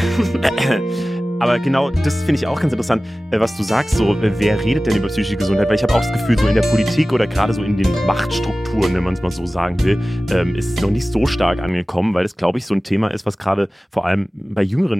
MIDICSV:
0, 0, Header, 1, 5, 480
1, 0, Start_track
1, 0, Tempo, 985222
1, 1911, Time_signature, 4, 2, 24, 8
1, 2870, Tempo, 974026
1, 5726, End_track
2, 0, Start_track
2, 0, Title_t, "Steel-string acoustic guitar"
2, 0, Program_c, 0, 25
2, 0, Note_on_c, 0, 74, 64
2, 229, Note_off_c, 0, 74, 0
2, 231, Note_on_c, 0, 72, 68
2, 710, Note_on_c, 0, 70, 50
2, 720, Note_off_c, 0, 72, 0
2, 954, Note_off_c, 0, 70, 0
2, 960, Note_on_c, 0, 69, 54
2, 1659, Note_off_c, 0, 69, 0
2, 2637, Note_on_c, 0, 74, 61
2, 2857, Note_off_c, 0, 74, 0
2, 2868, Note_on_c, 0, 77, 85
2, 3108, Note_off_c, 0, 77, 0
2, 3110, Note_on_c, 0, 74, 78
2, 3813, Note_off_c, 0, 74, 0
2, 3831, Note_on_c, 0, 72, 77
2, 3867, Note_off_c, 0, 72, 0
2, 3878, Note_on_c, 0, 74, 71
2, 3891, Note_on_c, 0, 72, 82
2, 3906, Note_off_c, 0, 74, 0
2, 4060, Note_off_c, 0, 72, 0
2, 4061, Note_on_c, 0, 70, 65
2, 4767, Note_off_c, 0, 70, 0
2, 5726, End_track
3, 0, Start_track
3, 0, Title_t, "Steel-string acoustic guitar"
3, 0, Program_c, 1, 25
3, 3, Note_on_c, 1, 53, 57
3, 7, Note_on_c, 1, 58, 46
3, 9, Note_on_c, 1, 65, 46
3, 13, Note_on_c, 1, 70, 52
3, 232, Note_off_c, 1, 70, 0
3, 237, Note_on_c, 1, 70, 55
3, 424, Note_off_c, 1, 53, 0
3, 471, Note_off_c, 1, 58, 0
3, 477, Note_on_c, 1, 58, 42
3, 710, Note_off_c, 1, 65, 0
3, 716, Note_on_c, 1, 65, 45
3, 902, Note_off_c, 1, 58, 0
3, 920, Note_off_c, 1, 70, 0
3, 921, Note_off_c, 1, 65, 0
3, 953, Note_on_c, 1, 53, 47
3, 956, Note_on_c, 1, 63, 45
3, 1192, Note_off_c, 1, 63, 0
3, 1197, Note_on_c, 1, 63, 47
3, 1384, Note_off_c, 1, 53, 0
3, 1428, Note_on_c, 1, 60, 44
3, 1671, Note_on_c, 1, 67, 49
3, 1793, Note_off_c, 1, 67, 0
3, 1793, Note_on_c, 1, 69, 45
3, 1863, Note_off_c, 1, 60, 0
3, 1888, Note_off_c, 1, 63, 0
3, 1912, Note_off_c, 1, 69, 0
3, 1916, Note_on_c, 1, 46, 59
3, 1920, Note_on_c, 1, 53, 46
3, 1921, Note_on_c, 1, 62, 51
3, 1924, Note_on_c, 1, 65, 46
3, 1926, Note_on_c, 1, 70, 53
3, 2151, Note_off_c, 1, 70, 0
3, 2153, Note_on_c, 1, 70, 56
3, 2345, Note_off_c, 1, 46, 0
3, 2395, Note_off_c, 1, 53, 0
3, 2397, Note_on_c, 1, 53, 48
3, 2400, Note_off_c, 1, 65, 0
3, 2402, Note_on_c, 1, 65, 46
3, 2825, Note_off_c, 1, 53, 0
3, 2872, Note_on_c, 1, 46, 49
3, 2873, Note_off_c, 1, 62, 0
3, 2875, Note_on_c, 1, 62, 43
3, 3108, Note_off_c, 1, 65, 0
3, 3110, Note_off_c, 1, 62, 0
3, 3110, Note_on_c, 1, 62, 51
3, 3233, Note_off_c, 1, 62, 0
3, 3233, Note_on_c, 1, 65, 38
3, 3305, Note_off_c, 1, 46, 0
3, 3353, Note_on_c, 1, 53, 47
3, 3591, Note_on_c, 1, 62, 52
3, 3785, Note_off_c, 1, 53, 0
3, 3829, Note_off_c, 1, 65, 0
3, 3833, Note_on_c, 1, 46, 56
3, 3835, Note_on_c, 1, 65, 49
3, 3869, Note_off_c, 1, 70, 0
3, 4071, Note_off_c, 1, 65, 0
3, 4077, Note_on_c, 1, 65, 57
3, 4264, Note_off_c, 1, 46, 0
3, 4309, Note_off_c, 1, 65, 0
3, 4310, Note_on_c, 1, 53, 53
3, 4315, Note_on_c, 1, 65, 47
3, 4743, Note_off_c, 1, 53, 0
3, 4792, Note_on_c, 1, 46, 57
3, 4794, Note_off_c, 1, 62, 0
3, 4796, Note_on_c, 1, 62, 50
3, 5026, Note_off_c, 1, 65, 0
3, 5032, Note_on_c, 1, 65, 54
3, 5224, Note_off_c, 1, 46, 0
3, 5274, Note_on_c, 1, 53, 54
3, 5519, Note_off_c, 1, 62, 0
3, 5521, Note_on_c, 1, 62, 47
3, 5705, Note_off_c, 1, 53, 0
3, 5723, Note_off_c, 1, 65, 0
3, 5726, Note_off_c, 1, 62, 0
3, 5726, End_track
4, 0, Start_track
4, 0, Title_t, "Upright bass"
4, 0, Program_c, 2, 32
4, 0, Note_on_c, 2, 41, 72
4, 224, Note_on_c, 2, 53, 63
4, 232, Note_off_c, 2, 41, 0
4, 923, Note_off_c, 2, 53, 0
4, 944, Note_on_c, 2, 41, 74
4, 1892, Note_off_c, 2, 41, 0
4, 1910, Note_on_c, 2, 34, 71
4, 2850, Note_off_c, 2, 34, 0
4, 2870, Note_on_c, 2, 34, 77
4, 3094, Note_off_c, 2, 34, 0
4, 3104, Note_on_c, 2, 34, 79
4, 3809, Note_off_c, 2, 34, 0
4, 3832, Note_on_c, 2, 34, 83
4, 4772, Note_off_c, 2, 34, 0
4, 4790, Note_on_c, 2, 34, 87
4, 5013, Note_off_c, 2, 34, 0
4, 5035, Note_on_c, 2, 34, 78
4, 5726, Note_off_c, 2, 34, 0
4, 5726, End_track
5, 0, Start_track
5, 0, Title_t, "Drums"
5, 1907, Note_on_c, 9, 42, 52
5, 1912, Note_on_c, 9, 36, 76
5, 1955, Note_off_c, 9, 42, 0
5, 1961, Note_off_c, 9, 36, 0
5, 2153, Note_on_c, 9, 42, 41
5, 2202, Note_off_c, 9, 42, 0
5, 2387, Note_on_c, 9, 42, 55
5, 2396, Note_on_c, 9, 37, 68
5, 2436, Note_off_c, 9, 42, 0
5, 2444, Note_off_c, 9, 37, 0
5, 2632, Note_on_c, 9, 42, 43
5, 2680, Note_off_c, 9, 42, 0
5, 2871, Note_on_c, 9, 36, 55
5, 2872, Note_on_c, 9, 42, 50
5, 2920, Note_off_c, 9, 36, 0
5, 2921, Note_off_c, 9, 42, 0
5, 3111, Note_on_c, 9, 42, 42
5, 3160, Note_off_c, 9, 42, 0
5, 3348, Note_on_c, 9, 42, 62
5, 3356, Note_on_c, 9, 37, 78
5, 3397, Note_off_c, 9, 42, 0
5, 3405, Note_off_c, 9, 37, 0
5, 3590, Note_on_c, 9, 42, 48
5, 3592, Note_on_c, 9, 36, 54
5, 3639, Note_off_c, 9, 42, 0
5, 3641, Note_off_c, 9, 36, 0
5, 3830, Note_on_c, 9, 42, 60
5, 3833, Note_on_c, 9, 36, 82
5, 3880, Note_off_c, 9, 42, 0
5, 3882, Note_off_c, 9, 36, 0
5, 4078, Note_on_c, 9, 42, 42
5, 4127, Note_off_c, 9, 42, 0
5, 4315, Note_on_c, 9, 42, 59
5, 4323, Note_on_c, 9, 37, 78
5, 4364, Note_off_c, 9, 42, 0
5, 4372, Note_off_c, 9, 37, 0
5, 4555, Note_on_c, 9, 42, 44
5, 4605, Note_off_c, 9, 42, 0
5, 4791, Note_on_c, 9, 42, 54
5, 4792, Note_on_c, 9, 36, 56
5, 4841, Note_off_c, 9, 36, 0
5, 4841, Note_off_c, 9, 42, 0
5, 5033, Note_on_c, 9, 42, 42
5, 5082, Note_off_c, 9, 42, 0
5, 5271, Note_on_c, 9, 42, 60
5, 5279, Note_on_c, 9, 37, 80
5, 5320, Note_off_c, 9, 42, 0
5, 5328, Note_off_c, 9, 37, 0
5, 5512, Note_on_c, 9, 36, 56
5, 5513, Note_on_c, 9, 42, 37
5, 5561, Note_off_c, 9, 36, 0
5, 5563, Note_off_c, 9, 42, 0
5, 5726, End_track
0, 0, End_of_file